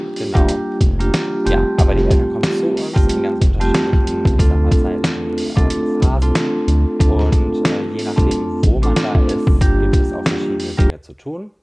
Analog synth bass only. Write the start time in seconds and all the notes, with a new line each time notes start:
0.35 F1
0.81 F1
1.46 F1
1.79 F1
2.96 G1
3.42 F1
4.25 C#2
4.39 D2
5.57 C2
6.02 C2
6.68 D2
7.00 D2
8.18 C2
8.63 A1
9.47 F#1
9.61 G1
10.79 F1